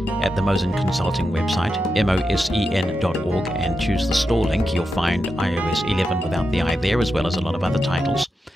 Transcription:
Already playing: G#1
0.07 G#3 A#3 G#4 C5 A#5, high bongo, high conga, claves
0.23 D#3 D#4 D#5, high bongo, high conga
0.39 high bongo, high conga
0.55 G#3 G#4 C5, high bongo, high conga, claves
0.72 C2 D#3 G#3 D#4 D#5 G#5, high bongo, high conga
0.88 A#3 A#5, high bongo, high conga
1.04 G#3 G#4 C5, high conga, claves
1.21 F2, high bongo, low bongo, high conga
1.36 D#3 G#3 D#4 D#5 G#5, high bongo, high conga
1.53 high bongo, high conga, claves
1.68 F#3 G#3 G#4 B4 F#5, high bongo, high conga
1.85 D#3 D#4 D#5, high bongo, high conga
2.01 A#1 F3 F4 G#4, high bongo, high conga
2.17 F3 F5, high bongo, high conga, claves
2.33 D2 D#3 F3 F4 G#4 D#5, high conga
2.50 D#2 F3 F5, high bongo, low bongo, high conga
2.66 F#3 F#4 A#4, high bongo, high conga, claves
2.82 C#3 D#3 D#4 C#5 D#5, high bongo, high conga
2.98 high bongo, high conga
3.14 D#3 F#3 F#4 A#4 D#5, high bongo, high conga, claves
3.30 A#1 D#3 G#3 D#4 D#5 G#5, high bongo, high conga
3.46 F#3 F#5, high bongo, high conga
3.63 D#3 F3 F4 A#4 F5, high conga, claves
3.79 A#1, high bongo, low bongo, high conga
3.95 C#3 C#4 C#5, high bongo, high conga
4.11 D#3 D#5, high bongo, high conga, claves
4.27 E3 E4 G#4 E5, high bongo, high conga
4.43 C#3 C#4 C#5, high bongo, high conga
4.60 D#2 C#3 G3 G4 A#4 C#5, high bongo, high conga
4.76 D#3 D#5, high bongo, high conga, claves
4.92 A#1 G3 G4 A#4, high bongo, high conga
5.08 G#1, low bongo, high conga
5.24 D#3 D#4 F#4, low bongo, claves
5.40 B2 B3 B4, high bongo, high conga
5.56 D#3 D#4 F#4 G#4 G#5, high bongo, high conga
5.73 high bongo, high conga, claves
5.89 D#2 B2 B3 B4, high bongo, high conga
6.05 F#4 F#5, high bongo, high conga
6.21 D#3 D#4 E4 F#4 E5, high conga, claves
6.37 B1 D#4 D#5, high bongo, low bongo, high conga
6.53 B2 B3 B4, high bongo, high conga
6.69 high bongo, high conga, claves
6.85 D#3 D#4 F#4, high bongo, high conga
7.02 high bongo, high conga
7.17 F#2 D#3 D#4 F#4, high bongo, high conga
7.34 high bongo, high conga, low conga, claves
7.50 B2 B3 B4, high conga, low conga
7.66 C#2 D#3 C#4 D#4 F#4 C#5, high bongo, low bongo, high conga
7.82 D#4 D#5, high bongo, high conga, claves
7.98 C#3 C#4 F4 C#5 F5, high bongo, high conga
8.14 F3 F4 F#4 G#4 F#5, high bongo, high conga

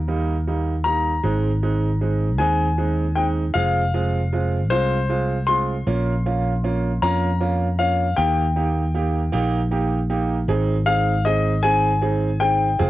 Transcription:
Already playing: D#2 A#4
0.08 G3 A#3 D#4
0.47 G3 A#3 D#4
0.84 G3 A#3 D#4 A#5
1.23 G#1 G#3 C4 D#4
1.63 G#3 C4 D#4
2.01 G#3 C4 D#4
2.38 D#2 G#3 C4 D#4 G#5
2.78 G#3 C4 D#4
3.16 G#3 C4 D#4 G5
3.54 F1 G#3 C4 F4 F5
3.94 G#3 C4 F4
4.33 G#3 C4 F4
4.70 C2 G#3 C4 F4 C5
5.09 G#3 C4 F4
5.47 G#3 C4 F4 C6
5.87 A#1 A#3 C#4 F4
6.26 A#3 C#4 F4
6.64 A#3 C#4 F4
7.02 F2 A#3 C#4 F4 A#5
7.40 A#3 C#4 F4
7.79 A#3 C#4 F4 F5
8.16 D#2 A#3 D#4 G4 G5
8.56 A#3 D#4 G4
8.95 A#3 D#4 G4
9.32 A#1 A#3 D#4 G4
9.71 A#3 D#4 G4
10.10 A#3 D#4 G4
10.48 G#1 C4 D#4 G#4
10.86 C4 D#4 G#4 F5
11.25 C4 D#4 G#4 D#5
11.63 C4 D#4 G#4 G#5
12.02 C4 D#4 G#4
12.40 C4 D#4 G#4 G5
12.79 F1 C4 F4 G#4

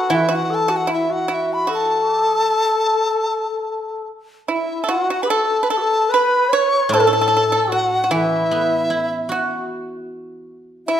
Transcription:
Already playing: F#4 F#5
0.09 E3 E4
0.15 F#4 E5
0.21 E4
0.29 F#4
0.35 F#5
0.50 A4
0.55 A5
0.68 F#4
0.76 F#5
0.87 E4
0.93 E5
1.09 F#4 F#5
1.28 E4
1.34 E5
1.53 B5
1.67 F#4 A4
1.74 A5
2.04 G4
2.23 G#4
2.41 A4
4.48 E4
4.54 E5
4.84 A4
4.88 F#4 F#5
5.10 F#4 F#5
5.23 B4 B5
5.29 A4 A5
5.63 B4
5.69 A4 A5
5.77 F#4 A4
6.09 B4 B5
6.14 B4
6.48 C#5
6.53 C#5 C#6
6.89 A2 A4 A5
6.93 A4
7.00 A4
7.07 A4
7.13 A4
7.21 A4
7.28 A4
7.37 A4
7.52 A4
7.67 F#4 F#5
7.72 F#4
8.02 F#4
8.08 E3 E4 E5
8.51 B3
8.90 E4
9.28 F#4
10.86 E4 E5

